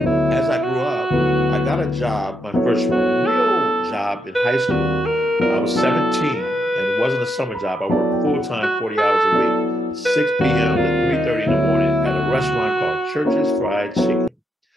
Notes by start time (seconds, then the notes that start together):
0.03 D2 F#3 B3 E4 A4 C#5
0.63 F#4
1.10 D2 F3 B3 E4 A4 B4
1.18 F#3
2.54 F#3 B3 E4 A4 C#5
2.89 F#3 B3 E4 F#4 A4 C5
2.98 C#5
3.27 A4
4.35 B4
4.68 D#2 G3 C4 F4 F#4 A#4 D5
5.06 A#4
5.40 F#3 B3 E4 F4 A#4 D5
5.75 F#3 B3 E4 A4 D5
6.34 B4
7.55 B5
7.89 F#3 B3 E4 A4 D5 A5
8.12 G5
8.26 F#5
8.63 F#4
8.98 A4
9.32 F#3 B3 E4 A4 D5
10.05 B4
10.39 D#2 G3 C4 F#4 A#4 D5 F5
10.75 D#2 G3 C4 F4 A#4 D5
11.13 D#4
11.46 D2 F#3 B3 E4 A4 C#5
12.06 F#4
13.25 A#3 C#4 E4 F#4 C#5
13.62 A#5
13.96 F#3 B3 E4 A4 C#5 F#5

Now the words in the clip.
As I grew up, I got a job, my first real job in high school. I was 17 and it wasn't a summer job. I worked full time, 40 hours a week, 6 p.m. to 3:30 in the morning at a restaurant called Church's Fried Chicken.